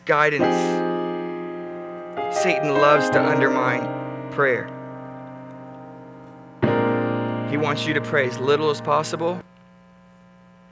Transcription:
0.39 3.09 F3 medium
0.39 1.94 C4 medium
0.39 1.94 D#4 medium
0.39 1.95 G4 medium
0.44 1.95 G#4 medium
2.17 2.36 G#4 soft
2.17 2.35 F5 medium
2.36 2.73 G4 medium
2.36 2.73 D#5 medium
2.75 2.94 D#4 medium
2.75 2.94 C5 medium
2.94 3.11 C4 soft
2.94 3.32 G#4 medium
3.12 6.21 C3 medium
3.12 6.21 C4 medium
3.12 6.22 D4 medium
3.12 6.22 D#4 medium
3.16 3.22 A4 medium
3.23 6.26 A#4 medium
6.63 9.41 A#2 medium
6.63 9.41 G#3 medium
6.63 9.41 C4 medium
6.63 9.41 D4 medium
6.67 9.41 A#4 medium

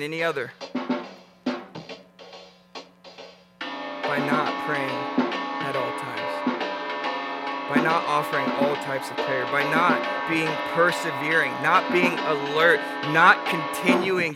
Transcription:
0.18 open hi-hat soft
0.61 closed hi-hat soft
0.75 snare soft
0.89 snare soft
1.03 open hi-hat soft
1.46 snare soft
1.46 closed hi-hat medium
1.75 kick soft
1.75 open hi-hat soft
1.89 closed hi-hat soft
2.19 open hi-hat soft
2.33 open hi-hat soft
2.75 closed hi-hat soft
3.04 open hi-hat soft
3.18 open hi-hat soft
3.61 ride medium
4.03 hi-hat pedal medium
4.03 ride medium
4.17 snare soft
4.31 snare soft
4.46 hi-hat pedal medium
4.46 ride medium
4.74 ride soft
4.88 ride medium
5.18 snare medium
5.31 hi-hat pedal medium
5.31 ride medium
5.60 kick soft
5.60 ride soft
5.74 ride medium
6.17 ride medium
6.46 snare soft
6.60 hi-hat pedal medium
6.60 ride medium
6.89 ride soft
7.04 hi-hat pedal medium
7.04 ride medium
7.46 ride medium
7.76 snare medium
7.89 hi-hat pedal medium
7.89 ride medium
8.33 ride medium
8.46 snare soft
8.61 snare soft
8.74 ride medium
9.18 hi-hat pedal medium
9.18 ride medium
9.47 ride soft
9.60 hi-hat pedal medium
9.60 ride medium
9.75 snare soft
9.89 snare soft
9.89 ride soft
10.03 ride medium
10.32 kick medium
10.46 hi-hat pedal medium
10.46 ride medium
10.89 ride medium
11.31 ride medium
11.74 hi-hat pedal medium
11.74 ride medium
11.89 snare soft
12.03 snare soft
12.17 hi-hat pedal medium
12.17 ride medium
12.46 ride soft
12.59 ride medium
13.03 ride medium
13.46 hi-hat pedal medium
13.46 ride medium
13.89 snare medium
14.03 kick medium
14.18 kick medium

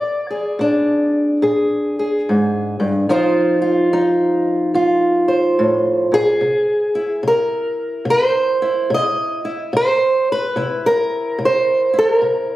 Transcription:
0.00 0.52 A#2 medium
0.00 3.09 D5 medium
0.30 1.42 G#4 soft
0.59 1.36 A#2 medium
0.59 3.06 D4 soft
1.42 2.20 A#2 medium
1.42 1.96 G#4 soft
1.99 3.07 G#4 soft
2.29 2.79 G#2 medium
2.80 3.09 G2 medium
3.09 3.87 F2 medium
3.09 6.43 F3 soft
3.09 3.92 D#4 soft
3.09 3.60 F4 soft
3.09 5.28 C5 soft
3.62 4.74 F4 soft
3.93 4.70 F2 medium
3.93 6.39 D#4 soft
4.74 5.52 F2 medium
4.74 6.12 F4 soft
5.28 7.31 C5 soft
5.59 6.11 A2 medium
6.12 6.42 A#2 medium
6.12 7.26 G#4 medium
6.41 7.19 C3 medium
6.95 8.61 E4 soft
7.23 8.02 C3 medium
7.28 8.93 A#4 medium
8.05 8.84 C3 medium
8.10 8.93 C5 medium
8.62 9.44 E4 soft
8.90 9.68 C3 medium
8.94 9.76 D#5 medium
9.45 9.71 E4 soft
9.73 10.51 C3 medium
9.73 10.31 C5 loud
10.32 10.87 B4 medium
10.56 11.35 C3 medium
10.56 11.92 E4 medium
10.86 11.97 A#4 medium
11.38 12.17 C3 medium
11.45 12.55 C5 medium
11.94 12.55 E4 soft
11.99 12.12 A4 medium
12.12 12.55 A#4 medium
12.22 12.55 C3 medium

